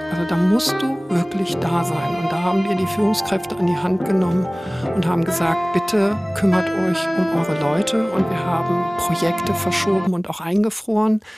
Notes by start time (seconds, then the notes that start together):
Already playing: D#2 C#3 C4 D#4 F4 A#4
0.66 C#3 C4 D#4 F4 G4
0.70 G4
1.10 F4
1.49 F1 F3 C4 D4 G4
1.54 A4
2.16 muted upright bass stroke
2.58 muted upright bass stroke
2.77 G1 C6
2.99 A5
3.19 G5
3.61 A5
4.00 F3 C4 D4 G4 G5, muted upright bass stroke
4.04 A4
4.25 F1
4.44 G5
4.66 E1
4.83 F1 F3 A3 C4 G4 E5
4.88 A4
5.27 F4
5.50 muted upright bass stroke
5.91 muted upright bass stroke
6.11 G1
6.52 E4
6.94 E4
7.33 F3 C4 D4 E4 G4
7.38 A4
7.78 C4
8.17 F1 F3 C4 D4 F4 G4 E5
8.21 A4
8.83 muted upright bass stroke
9.25 muted upright bass stroke
9.44 G1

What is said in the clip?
Also da musst du wirklich da sein. Und da haben wir die Führungskräfte an die Hand genommen und haben gesagt, bitte kümmert euch um eure Leute. Und wir haben Projekte verschoben und auch eingefroren,